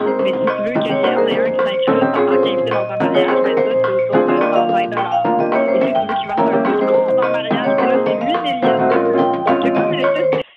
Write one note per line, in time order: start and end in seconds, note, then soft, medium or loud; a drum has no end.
0.05 0.45 G#3 medium
0.05 0.45 C4 medium
0.05 0.45 D#4 medium
0.05 0.45 A#4 medium
0.05 0.50 C5 medium
0.05 high bongo soft
0.05 high conga soft
0.19 high bongo medium
0.19 high conga medium
0.33 0.72 C2 medium
0.33 high bongo soft
0.33 high conga soft
0.47 0.92 D#5 medium
0.47 high bongo medium
0.47 high conga soft
0.47 claves medium
0.61 high conga soft
0.75 1.40 C2 medium
0.75 0.85 G#3 medium
0.75 0.85 C4 medium
0.75 0.85 D#4 medium
0.75 0.85 G4 medium
0.75 high bongo soft
0.75 low bongo medium
0.75 high conga medium
0.89 0.99 G#3 medium
0.89 0.99 C4 medium
0.89 0.99 D#4 medium
0.89 0.99 G4 medium
0.89 0.97 C#5 medium
0.89 high bongo soft
0.89 high conga medium
1.03 1.13 A#3 medium
1.03 1.13 D4 medium
1.03 1.13 D#4 medium
1.03 1.13 F#4 medium
1.03 1.18 C5 medium
1.03 high bongo medium
1.03 high conga soft
1.03 claves medium
1.16 1.56 A#3 medium
1.16 1.56 D4 medium
1.16 1.56 D#4 medium
1.16 1.56 G#4 medium
1.16 1.32 A#4 medium
1.16 high bongo soft
1.16 high conga soft
1.31 1.99 C5 medium
1.31 high bongo medium
1.31 high conga medium
1.31 claves medium
1.45 1.72 F2 loud
1.45 high bongo soft
1.45 high conga soft
1.59 high bongo medium
1.59 high conga soft
1.73 1.87 C2 medium
1.73 high conga soft
1.73 claves medium
1.87 2.53 A#1 medium
1.87 1.97 C4 medium
1.87 1.98 C#4 medium
1.87 1.98 D#4 medium
1.87 1.98 A4 medium
1.87 high bongo soft
1.87 low bongo medium
1.87 high conga medium
2.01 2.11 C4 loud
2.01 2.12 C#4 medium
2.01 2.11 D#4 medium
2.01 2.12 G4 medium
2.01 high bongo soft
2.01 high conga medium
2.15 2.26 C4 medium
2.15 2.26 C#4 medium
2.15 2.26 F4 medium
2.15 2.26 G#4 medium
2.15 2.23 G#4 medium
2.15 high bongo medium
2.15 high conga soft
2.15 claves medium
2.29 2.69 C4 medium
2.29 2.69 C#4 medium
2.29 2.70 F4 medium
2.29 2.70 G#4 medium
2.29 2.74 C5 medium
2.29 high bongo soft
2.29 high conga soft
2.43 high bongo medium
2.43 high conga medium
2.57 2.98 A#2 medium
2.57 high bongo soft
2.57 high conga soft
2.71 3.16 D#5 medium
2.71 high bongo medium
2.71 high conga soft
2.71 claves medium
2.86 high conga soft
3.00 3.65 F2 medium
3.00 3.10 C4 medium
3.00 3.11 C#4 medium
3.00 3.11 F4 medium
3.00 3.11 A#4 medium
3.00 high bongo soft
3.00 low bongo medium
3.00 high conga medium
3.15 3.24 C4 medium
3.15 3.25 C#4 medium
3.15 3.25 F4 medium
3.15 3.25 G#4 medium
3.15 3.28 C#5 medium
3.15 high bongo soft
3.15 high conga medium
3.28 3.38 C4 medium
3.28 3.38 D#4 medium
3.28 3.38 G4 medium
3.28 3.39 G#4 medium
3.28 3.43 C5 medium
3.28 high bongo medium
3.28 high conga soft
3.28 claves medium
3.43 3.83 C4 medium
3.43 3.83 D#4 medium
3.43 3.83 G4 medium
3.43 3.83 G#4 medium
3.43 3.50 A#4 medium
3.43 high bongo soft
3.43 high conga soft
3.57 4.24 C5 medium
3.57 high bongo medium
3.57 high conga medium
3.57 claves medium
3.71 4.10 A#1 medium
3.71 high bongo soft
3.71 high conga soft
3.84 high bongo medium
3.84 high conga soft
3.98 high conga soft
3.98 claves medium
4.13 4.78 D#2 medium
4.13 4.23 C4 medium
4.13 4.23 D4 medium
4.13 4.23 F4 medium
4.13 4.23 G#4 loud
4.13 high bongo soft
4.13 low bongo medium
4.13 high conga medium
4.26 4.37 C4 medium
4.26 4.38 D4 medium
4.26 4.38 F4 medium
4.26 4.38 G#4 loud
4.26 high bongo soft
4.26 high conga medium
4.37 4.51 A#3 medium
4.37 4.41 D5 medium
4.37 claves medium
4.41 4.51 D4 medium
4.41 4.51 F4 medium
4.41 4.51 G4 medium
4.41 4.48 D#5 medium
4.41 high bongo medium
4.54 4.94 A#3 medium
4.54 4.95 D4 medium
4.54 4.94 F4 medium
4.54 4.95 G4 medium
4.54 4.82 F5 loud
4.54 high bongo soft
4.54 high conga soft
4.69 high bongo medium
4.69 high conga medium
4.83 5.23 A#1 medium
4.83 high bongo soft
4.83 high conga soft
4.97 5.11 G5 medium
4.97 high bongo medium
4.97 high conga soft
4.97 claves medium
5.11 5.38 F5 medium
5.11 high conga soft
5.24 5.90 C2 medium
5.24 5.35 A#3 medium
5.24 5.35 D4 medium
5.24 5.35 F4 medium
5.24 5.35 A#4 medium
5.24 high bongo soft
5.24 low bongo medium
5.24 high conga medium
5.38 5.49 A#3 medium
5.38 5.49 D4 medium
5.38 5.49 F4 medium
5.38 5.50 G4 medium
5.38 5.53 D#5 medium
5.38 high bongo soft
5.38 high conga medium
5.52 5.63 A#3 medium
5.52 5.63 C#4 medium
5.52 5.63 E4 medium
5.52 5.63 G4 medium
5.52 5.68 C#5 medium
5.52 high bongo medium
5.52 high conga soft
5.52 claves medium
5.66 6.07 A#3 medium
5.66 6.07 C#4 medium
5.66 6.07 E4 medium
5.66 6.07 G4 medium
5.66 5.74 C5 medium
5.66 high bongo soft
5.66 high conga soft
5.81 5.96 E5 loud
5.81 high bongo medium
5.81 high conga medium
5.81 claves medium
5.95 6.22 G2 loud
5.95 6.48 G5 loud
5.95 high bongo soft
5.95 high conga soft
6.09 high bongo medium
6.09 high conga soft
6.24 6.37 G2 medium
6.24 high conga soft
6.24 claves medium
6.38 7.03 F2 medium
6.38 6.48 A#3 medium
6.38 6.48 C#4 medium
6.38 6.48 E4 medium
6.38 6.48 A#4 medium
6.38 high bongo soft
6.38 low bongo medium
6.38 high conga medium
6.51 6.62 A#3 medium
6.51 6.62 C#4 medium
6.51 6.62 E4 medium
6.51 6.62 G4 loud
6.51 high bongo soft
6.51 high conga medium
6.65 6.76 G#3 medium
6.65 6.76 C4 medium
6.65 6.76 D#4 medium
6.65 6.76 G4 medium
6.65 6.80 G#4 medium
6.65 high bongo medium
6.65 high conga soft
6.65 claves medium
6.80 7.20 G#3 medium
6.80 7.20 C4 medium
6.80 7.20 D#4 medium
6.80 7.20 G4 medium
6.80 7.24 C5 medium
6.80 high bongo soft
6.80 high conga soft
6.94 high bongo medium
6.94 high conga medium
7.08 7.48 C2 medium
7.08 high bongo soft
7.08 high conga soft
7.22 7.49 D#5 loud
7.22 high bongo medium
7.22 high conga soft
7.22 claves medium
7.37 high conga soft
7.50 8.16 C2 medium
7.50 7.60 G#3 medium
7.50 7.61 C4 medium
7.50 7.61 D#4 medium
7.50 7.60 G4 medium
7.50 high bongo soft
7.50 low bongo medium
7.50 high conga medium
7.64 7.75 G#3 medium
7.64 7.75 C4 medium
7.64 7.75 D#4 medium
7.64 7.75 G4 medium
7.64 7.77 C#5 medium
7.64 high bongo soft
7.64 high conga medium
7.78 7.89 A#3 medium
7.78 7.89 C4 medium
7.78 7.89 D#4 medium
7.78 7.89 F#4 medium
7.78 8.08 C5 medium
7.78 high bongo medium
7.78 high conga soft
7.78 claves medium
7.92 8.33 A#3 medium
7.92 8.33 C4 medium
7.92 8.33 D#4 medium
7.92 8.33 G#4 medium
7.92 high bongo soft
7.92 high conga soft
8.06 8.20 D#5 medium
8.06 high bongo medium
8.06 high conga medium
8.06 claves medium
8.20 8.47 F2 loud
8.20 8.73 F5 medium
8.20 high bongo soft
8.20 high conga soft
8.34 high bongo medium
8.34 high conga soft
8.48 8.62 C2 medium
8.48 high conga soft
8.48 claves medium
8.62 9.28 A#1 medium
8.62 8.73 A3 medium
8.62 8.74 C4 medium
8.62 8.74 D#4 medium
8.62 8.74 F#4 medium
8.62 8.89 C5 medium
8.62 high bongo soft
8.62 low bongo medium
8.62 high conga medium
8.77 8.88 A3 medium
8.77 8.88 C4 medium
8.77 8.88 D#4 medium
8.77 8.88 F#4 loud
8.77 high bongo soft
8.77 high conga medium
8.90 9.07 G#3 medium
8.90 9.07 C4 medium
8.90 9.07 C#4 medium
8.90 9.07 F4 medium
8.90 9.20 A#4 medium
8.90 high bongo medium
8.90 high conga soft
8.90 claves medium
9.05 high bongo soft
9.05 high conga soft
9.14 9.38 G#3 medium
9.14 9.37 C4 medium
9.14 9.37 C#4 medium
9.14 9.38 F4 medium
9.18 9.45 G5 medium
9.18 high bongo medium
9.18 high conga medium
9.33 9.73 F2 loud
9.33 high bongo soft
9.33 high conga soft
9.47 9.58 G#3 medium
9.47 9.58 C4 medium
9.47 9.58 C#4 medium
9.47 9.58 F4 medium
9.47 9.76 F5 medium
9.47 high bongo medium
9.47 high conga soft
9.47 low conga medium
9.47 claves medium
9.62 10.01 G#3 medium
9.62 10.02 C4 medium
9.62 10.02 C#4 medium
9.62 10.02 F4 medium
9.62 high bongo soft
9.62 high conga soft
9.62 low conga medium
9.75 10.40 D#2 medium
9.75 10.04 D#5 medium
9.75 high bongo soft
9.75 low bongo medium
9.75 high conga medium
9.90 high conga medium
10.02 10.17 C#5 medium
10.02 high bongo medium
10.02 claves medium
10.17 10.42 C5 medium
10.17 high bongo soft
10.17 high conga soft
10.32 high bongo medium
10.32 high conga medium
10.32 claves medium